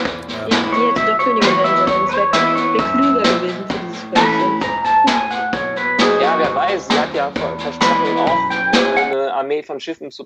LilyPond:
<<
  \new Staff \with { instrumentName = "Pedal steel guitar" } { \time 4/4 \key e \major \tempo 4 = 131 r4. cis''8 e''8 cis''8 cis''8 e''8 | cis''8 cis''8 e''8 cis''8 e''2 | r4 b''4 ais''8 a''8 gis''8 fis''8 | cis''8 b'8 gis'8 fis'8 fis'8 r4. |
r4 b''4 b''8 g''8 gis''8 fis''8 | }
  \new Staff \with { instrumentName = "Steel-string acoustic guitar" } { \clef bass \time 4/4 \key e \major << { r4 <e gis b e'>8 <b e'>8 r4 <e gis b e'>4 | r4 <e gis b e'>8 <b e'>8 r2 | r4 <e a cis' e'>8 <cis' e'>8 r2 | r4 <fis b dis' fis'>4 r2 |
r4 <e gis b e'>4 r2 | } \\ { e,2 b,2 | e,2 fis,4 gis,4 | a,2 gis,4 a,4 | b,2 gis,4 fis,4 |
e,2 fis,4 gis,4 | } >> }
  \new Staff \with { instrumentName = "Picked electric bass" } { \clef bass \time 4/4 \key e \major e,2 b,,2 | e,2 cis,4 b,,4 | a,,2 e,,2 | b,,2 cis,4 dis,4 |
e,2 b,,2 | }
  \new DrumStaff \with { instrumentName = "Drums" } \drummode { \time 4/4 <bd sn>8 sn8 <hhp sn>8 sn8 <bd sn>8 sn8 <hhp sn>8 sn16 sn16 | <bd sn>8 sn8 <hhp sn>8 sn8 <bd sn>8 sn8 <hhp sn>8 sn8 | <bd sn>8 sn8 <hhp sn>8 sn8 <bd sn>8 sn8 <hhp sn>8 sn8 | <bd sn>8 sn8 <hhp sn>8 sn8 <bd sn>8 sn8 <hhp sn>8 sn8 |
<bd sn>8 sn8 <hhp sn>8 sn16 sn16 <bd sn>8 sn8 <hhp sn>8 sn8 | }
>>